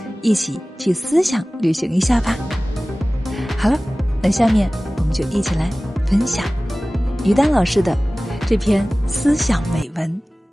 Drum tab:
HH |--------|-o-o-o-o|-o-ooo-o|-o-o-o-o|
CP |--------|--x---x-|--x---x-|--x---x-|
BD |--------|o-o-o-o-|o-o-o-o-|o-o-o-o-|

HH |-o-ooo-o|
CP |--x---x-|
BD |o-o-o-o-|